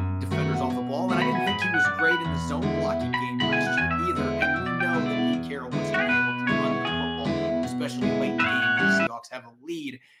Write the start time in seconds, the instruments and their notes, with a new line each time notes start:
Already playing: steel-string acoustic guitar F#2
0.31 steel-string acoustic guitar D#3 A3 B3 F#4
0.54 steel-string acoustic guitar B3 F#4
0.70 steel-string acoustic guitar B2
1.08 steel-string acoustic guitar D#3 A3 B3 F#4
1.22 clean electric guitar B5
1.31 steel-string acoustic guitar B3 F#4, clean electric guitar G#5
1.47 steel-string acoustic guitar G#2, clean electric guitar B5
1.62 clean electric guitar G#5
1.74 clean electric guitar F#5
1.85 steel-string acoustic guitar F#2, clean electric guitar D5
1.99 clean electric guitar F#5
2.11 clean electric guitar B5
2.24 steel-string acoustic guitar E2
2.62 steel-string acoustic guitar D3 G#3 B3 E4
2.84 steel-string acoustic guitar B3 E4
3.01 steel-string acoustic guitar B2
3.14 clean electric guitar B5
3.40 steel-string acoustic guitar D3 G#3 B3 E4, clean electric guitar B5
3.53 clean electric guitar G#5
3.63 steel-string acoustic guitar B3 E4, clean electric guitar F#5
3.78 steel-string acoustic guitar E2, clean electric guitar G#5
3.91 clean electric guitar E5
4.15 steel-string acoustic guitar D3 G#3 B3 E4
4.39 steel-string acoustic guitar B3 E4, clean electric guitar G5
4.54 steel-string acoustic guitar B2, clean electric guitar E5
4.66 clean electric guitar D5
4.80 clean electric guitar G5
4.93 steel-string acoustic guitar D3 G#3 B3 E4, clean electric guitar E5
5.06 clean electric guitar D5
5.16 steel-string acoustic guitar B3 E4
5.33 steel-string acoustic guitar E2
5.71 steel-string acoustic guitar D3 G#3 B3 E4
5.94 steel-string acoustic guitar B3 E4, clean electric guitar G#4
6.09 steel-string acoustic guitar B2, clean electric guitar B4
6.47 steel-string acoustic guitar D3 G#3 B3 E4, clean electric guitar C#5
6.71 steel-string acoustic guitar B3 E4
6.85 steel-string acoustic guitar E2, clean electric guitar G#4
7.24 steel-string acoustic guitar D3 G#3 B3 E4
7.47 steel-string acoustic guitar B3 E4
7.63 steel-string acoustic guitar B2
8.01 steel-string acoustic guitar D3 G#3 B3 E4
8.25 steel-string acoustic guitar B3 E4
8.39 steel-string acoustic guitar A2, clean electric guitar C#5 F#5
8.62 clean electric guitar C#5 F#5
8.77 steel-string acoustic guitar E3 G3 C#4 E4, clean electric guitar C#5 F#5
8.99 steel-string acoustic guitar C#4 E4, clean electric guitar B4 E5